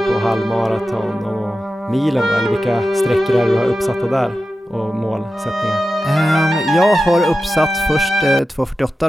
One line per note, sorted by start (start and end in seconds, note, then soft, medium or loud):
0.00 4.48 G3 soft
0.00 1.08 G4 medium
2.18 2.47 A#4 medium
2.46 2.57 G#4 soft
2.55 4.42 G4 medium
4.65 8.39 G3 soft
5.36 6.17 D#5 medium
6.16 6.36 F5 medium
6.35 6.53 G5 medium
6.52 6.69 A#5 medium
6.68 6.83 G#5 medium
6.82 6.96 A#5 medium
6.95 7.09 G#5 medium
7.07 7.25 A#5 medium
7.23 7.39 G#5 medium
7.39 7.51 G#5 medium
7.51 8.39 G5 medium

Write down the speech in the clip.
på halvmaraton och milen då, eller vilka sträckor är det du har uppsatta där och målsättningar? Um, jag har uppsatt först eh, 2.48